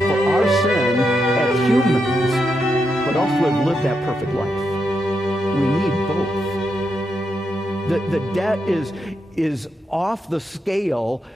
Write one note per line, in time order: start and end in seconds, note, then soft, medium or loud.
0.00 0.36 G2 soft
0.00 0.43 G4 medium
0.00 0.18 D5 soft
0.00 0.15 B5 soft
0.16 0.45 C5 soft
0.16 0.42 B5 soft
0.42 0.90 G2 soft
0.42 0.99 B4 soft
0.42 0.68 D5 medium
0.42 0.67 B5 soft
0.67 0.95 B4 medium
0.67 0.95 B5 soft
0.97 1.44 B2 soft
0.97 1.52 B4 medium
0.97 1.52 D5 soft
0.97 1.23 G5 soft
1.24 1.49 G5 soft
1.50 1.99 B2 soft
1.50 2.06 G4 medium
1.50 1.77 G5 soft
1.50 2.59 G5 medium
1.77 2.04 G5 soft
2.04 2.53 C3 soft
2.04 2.34 F#4 medium
2.04 2.32 G5 soft
2.33 2.62 E4 medium
2.33 2.59 G5 soft
2.59 3.10 C3 soft
2.59 2.87 F#4 medium
2.59 3.17 E5 soft
2.59 2.87 G5 soft
2.88 3.18 E4 soft
2.88 3.15 G5 soft
3.15 3.67 D3 soft
3.15 3.73 D4 soft
3.15 3.73 F#5 soft
3.15 3.44 F#5 soft
3.45 3.73 F#5 soft
3.74 4.26 D3 soft
3.74 4.32 F#4 soft
3.74 4.03 F#5 soft
3.74 3.82 A5 soft
4.04 4.32 F#5 soft
4.32 8.74 G2 soft
4.32 8.74 G4 soft
4.32 8.72 B4 soft
4.32 8.74 D5 soft